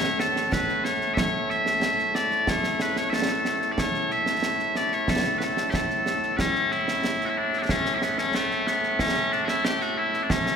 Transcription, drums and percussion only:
0.04 snare medium
0.20 snare medium
0.36 snare medium
0.52 concert bass drum medium
0.52 snare medium
0.69 snare soft
0.85 snare medium
1.01 snare soft
1.17 concert bass drum medium
1.17 snare loud
1.50 snare soft
1.66 snare medium
1.82 snare loud
1.99 snare soft
2.15 snare medium
2.31 snare soft
2.47 concert bass drum medium
2.47 snare loud
2.64 snare medium
2.80 snare medium
2.96 snare medium
3.13 snare medium
3.29 snare soft
3.45 snare medium
3.62 snare soft
3.78 concert bass drum medium
3.78 snare medium
3.94 snare soft
4.10 snare soft
4.26 snare medium
4.43 snare medium
4.59 snare soft
4.75 snare medium
4.92 snare soft
5.08 concert bass drum medium
5.08 snare loud
5.24 snare medium
5.41 snare medium
5.57 snare medium
5.74 concert bass drum medium
5.74 snare medium
5.90 snare soft
6.06 snare medium
6.23 snare soft
6.39 concert bass drum medium
6.39 snare loud
6.55 snare soft
6.71 snare soft
6.88 snare medium
7.04 snare loud
7.21 snare soft
7.53 snare soft
7.69 concert bass drum medium
7.69 snare loud
7.85 snare medium
8.02 snare medium
8.18 snare medium
8.35 snare medium
8.51 snare soft
8.67 snare medium
8.83 snare soft
8.99 concert bass drum medium
8.99 snare medium
9.16 snare soft
9.32 snare soft
9.48 snare medium
9.65 snare loud
9.81 snare soft
10.14 snare soft
10.30 concert bass drum medium
10.30 snare loud
10.46 snare medium

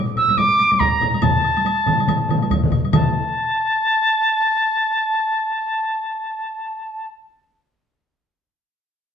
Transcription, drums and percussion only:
0.16 taiko low-mid medium
0.16 high woodblock soft
0.28 taiko low-mid medium
0.28 taiko high medium
0.28 high woodblock soft
0.37 taiko low-mid medium
0.37 taiko high medium
0.37 high woodblock medium
0.59 taiko high medium
0.59 high woodblock soft
0.71 taiko low-mid medium
0.71 taiko high medium
0.71 high woodblock soft
0.80 taiko medium
0.80 taiko low-mid medium
0.80 taiko high medium
0.80 high woodblock medium
1.01 taiko medium
1.01 taiko low-mid medium
1.01 high woodblock soft
1.14 taiko high medium
1.14 high woodblock soft
1.22 taiko loud
1.22 taiko low-mid loud
1.22 taiko mid loud
1.22 taiko high medium
1.22 high woodblock medium
1.44 high woodblock soft
1.57 taiko high medium
1.57 high woodblock soft
1.65 taiko high medium
1.65 high woodblock medium
1.86 taiko low-mid medium
1.86 taiko mid medium
1.86 high woodblock soft
1.99 taiko high medium
1.99 high woodblock soft
2.08 taiko low-mid loud
2.08 taiko mid loud
2.08 taiko high medium
2.08 high woodblock medium
2.29 taiko low-mid loud
2.29 taiko mid loud
2.29 high woodblock soft
2.42 taiko high medium
2.42 high woodblock soft
2.50 taiko medium
2.50 taiko low-mid loud
2.50 taiko mid medium
2.50 taiko high medium
2.50 high woodblock medium
2.64 taiko low-mid loud
2.64 taiko mid medium
2.72 taiko medium
2.72 high woodblock soft
2.84 taiko high medium
2.84 high woodblock soft
2.92 taiko medium
2.92 taiko low-mid loud
2.92 taiko mid loud
2.92 taiko high medium
2.92 high woodblock medium

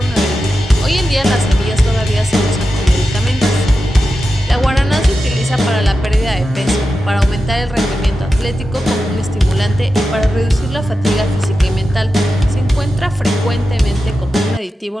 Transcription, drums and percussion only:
0.16 snare loud
0.16 crash medium
0.44 crash medium
0.70 kick loud
0.70 crash medium
0.98 crash medium
1.24 snare loud
1.24 crash medium
1.51 kick medium
1.51 crash medium
1.78 kick loud
1.78 crash medium
2.07 crash medium
2.33 snare loud
2.33 crash medium
2.61 crash medium
2.75 snare soft
2.87 kick loud
2.87 crash medium
3.15 crash medium
3.41 snare loud
3.41 crash medium
3.68 kick medium
3.68 crash medium
3.95 kick loud
3.95 crash medium
4.23 crash medium
4.50 kick medium
4.64 kick medium
4.77 kick medium
4.91 snare medium
5.04 kick loud
5.04 crash loud
5.58 snare loud
5.58 open hi-hat soft
5.86 kick medium
6.13 kick medium
6.13 open hi-hat soft
6.55 snare soft
6.67 snare loud
6.67 open hi-hat medium
7.22 kick loud
7.22 open hi-hat medium
7.77 snare loud
7.77 open hi-hat medium
8.04 kick medium
8.32 kick medium
8.32 open hi-hat medium
8.74 snare soft
8.86 snare loud
8.86 open hi-hat medium
9.41 kick loud
9.41 open hi-hat medium
9.55 snare soft
9.95 snare loud
9.95 open hi-hat medium
10.23 kick medium
10.50 kick medium
10.50 open hi-hat soft
11.05 snare loud
11.05 open hi-hat medium
11.60 kick loud
11.60 open hi-hat medium
12.14 snare loud
12.14 open hi-hat medium
12.42 kick medium
12.69 kick medium
12.69 open hi-hat medium
13.25 snare loud
13.25 open hi-hat medium
13.79 kick loud
13.79 open hi-hat medium
13.94 snare soft
14.34 snare loud
14.34 open hi-hat medium

